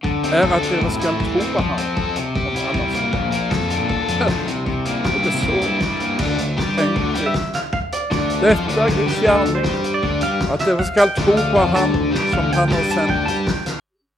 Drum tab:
CC |--------|--------|--------|--------|
HH |-x-x-x-x|-x-x-x-x|-x-x-x-x|-x-x-x-x|
SD |--------|--------|--o---o-|--o---o-|
BD |o-o-o-o-|o-o-o-o-|o-o-o-o-|o-o-o-o-|

CC |x-------|--------|--------|--------|
HH |-x-x-x-x|-x-x-x-x|-x-x-x-x|-x-x-x--|
SD |--o---oo|--o---oo|--o---oo|--o----o|
BD |o-o-o-o-|o-o-o-o-|o-o-o-o-|o-o-o-o-|

CC |--------|
HH |-x-x-x-x|
SD |--o---oo|
BD |o-o-o-o-|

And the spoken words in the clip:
er at dere skal tro på ham som han har sendt. Noe så enkelt. Dette er Guds gjerning, at dere skal tro på ham som han har sendt.